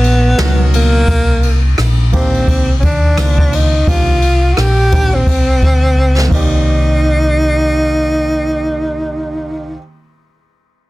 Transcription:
Already playing: A#1 B3
0.04 ride
0.38 C#2 B2 F#3 D#4 F#4 A#4, snare, hi-hat pedal, ride
0.74 A#3, ride
1.08 C2, kick, ride
1.43 ride
1.78 A#1, cross-stick, hi-hat pedal, ride
2.12 D#3 A#3 C4 D4 G4, kick, ride
2.34 ride
2.48 C2, kick, ride
2.80 D#2 C#4, kick, ride
2.85 D4
3.17 C#2 D#3 A#3 C4 D4 D#4, cross-stick, hi-hat pedal, ride
3.25 F4
3.38 kick
3.53 D#4, ride
3.87 C2 D#3 A#3 C4 D4 F4 G4, kick, ride
4.22 ride
4.53 F#4, cross-stick
4.57 A#1 G4, hi-hat pedal, ride
4.92 D#3 A#3 C4 D4 G4, kick, ride
5.15 C4
5.27 C2, kick, ride
5.62 D2, kick, ride
5.97 C#2
6.18 snare
6.28 C2 D#3 A#3 C4, kick, ride
6.33 D#4 G4 D5

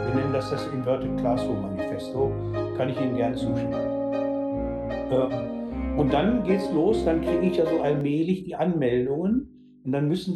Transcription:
Already playing: C4 G#4 F5 G#5
0.14 D#3 C4 D#4 D#5
0.57 D#3 G#3 C4 D#4
0.98 G#1 G#2 C4
1.36 G#3 D#4 D#5 G#5
1.77 G#3 C#4 D#5 G#5
1.97 C4
2.16 G#1 G#2 F4
2.54 G#3 D#4 D#5 G#5
2.95 G#3 C4 D#5 G#5
3.33 A#1 A#2 C#4
3.72 G3 D#5 G5
4.12 G3 D#5 G5
4.52 A#1 A#2
4.90 G3 D#5 G5
5.30 G3 A#3 D#5 G5
5.69 C2 C3 C4
6.08 G#3 D#4 C5 D#5 G#5
6.48 G#3 C#4 C5 D#5 G#5
6.69 C4
6.87 C2 C3 F4
7.26 G#3 D#4 C5 D#5 G#5
7.64 G#3 C4 C5 D#5 G#5

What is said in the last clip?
Wir nennen das das Inverted Classroom Manifesto. Kann ich Ihnen gern zuschicken. Ähm, und dann geht's los, dann kriege ich ja so allmählich die Anmeldungen und dann müssen